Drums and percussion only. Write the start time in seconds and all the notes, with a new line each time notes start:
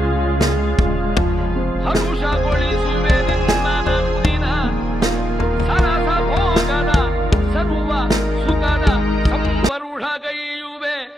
0.41 snare
0.79 kick, floor tom
1.17 kick, floor tom
1.95 snare
2.32 floor tom
2.52 floor tom
3.10 kick
3.29 floor tom
3.48 snare
3.86 floor tom
4.25 kick, floor tom
5.02 snare
5.40 floor tom
5.60 floor tom
5.79 kick
6.37 floor tom
6.56 snare
6.94 kick, floor tom
7.33 kick, floor tom
8.11 snare
8.49 floor tom
8.68 floor tom
8.87 kick
9.25 kick
9.45 floor tom
9.64 snare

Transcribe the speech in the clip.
ಹರುಷಗೊಳಿಸುವೆ ನಿನ್ನ ನನುದಿನ ಸರಸ ಭೋಗದ, ಸರ್ವ ಸುಖದ ಸಂವರುಢಗೈಯುವೆ